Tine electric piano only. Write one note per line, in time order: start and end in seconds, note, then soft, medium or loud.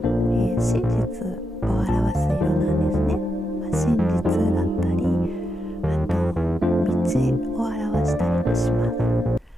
0.04 2.11 A#3 medium
0.04 2.11 D4 medium
0.04 2.11 A4 medium
0.04 2.11 C5 medium
1.89 2.14 A5 medium
2.15 2.29 F5 medium
2.30 2.55 D5 medium
2.41 4.22 G3 medium
2.41 4.22 D#4 medium
2.41 4.22 F4 medium
2.41 4.22 C5 medium
4.24 6.32 G3 medium
4.24 6.32 D#4 medium
4.24 6.32 F4 medium
4.24 4.33 G#4 medium
4.32 6.35 A4 medium
6.61 8.42 A3 medium
6.61 8.43 D4 medium
6.61 8.43 F4 medium
6.61 7.66 C5 medium
7.94 8.08 F5 medium
8.08 8.33 D5 medium
8.35 8.46 C5 medium
8.45 9.38 A#3 medium
8.45 9.38 D4 medium
8.45 9.38 A4 medium
8.45 9.38 C5 medium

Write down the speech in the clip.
えー、真実を表す色なんですね。まあ、真実だったりあと道を表したりもします。